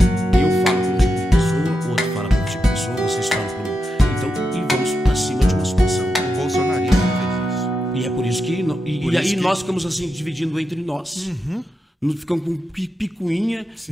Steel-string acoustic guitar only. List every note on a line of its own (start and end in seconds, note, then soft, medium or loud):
0.00 1.32 F#2 medium
0.00 1.32 F#3 medium
0.00 1.38 A#3 medium
0.00 0.65 C#4 soft
0.00 0.32 F#4 medium
0.34 0.99 F#4 medium
0.67 1.39 C#4 medium
1.00 1.32 F#4 medium
1.32 4.00 E3 medium
1.32 1.97 G4 medium
1.65 2.63 B3 soft
1.98 2.96 G4 medium
2.31 3.31 E4 medium
2.64 4.07 B3 medium
2.97 3.64 G4 medium
3.32 4.07 E4 medium
3.65 4.00 G4 medium
4.00 5.49 D3 medium
4.00 4.70 F#4 medium
4.36 5.50 A3 medium
4.70 5.79 F#4 medium
5.07 5.50 D4 medium
5.42 7.00 F#2 medium
5.79 6.53 F#4 medium
6.17 6.99 C#4 medium
6.54 7.02 F#4 medium
6.88 10.77 B2 medium
6.92 10.81 F#3 medium
6.92 10.85 B3 medium
6.99 10.88 D#4 medium
6.99 10.92 F#4 medium